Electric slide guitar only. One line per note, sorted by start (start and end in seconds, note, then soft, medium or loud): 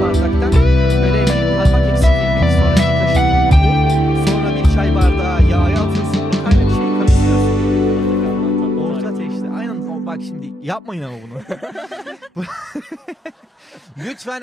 0.00 0.13 G4 medium
0.56 1.31 B4 medium
1.30 2.03 D5 medium
2.04 2.42 E5 loud
2.42 2.79 D5 medium
2.80 3.17 E5 loud
3.16 3.52 F#5 loud
3.53 5.73 G5 loud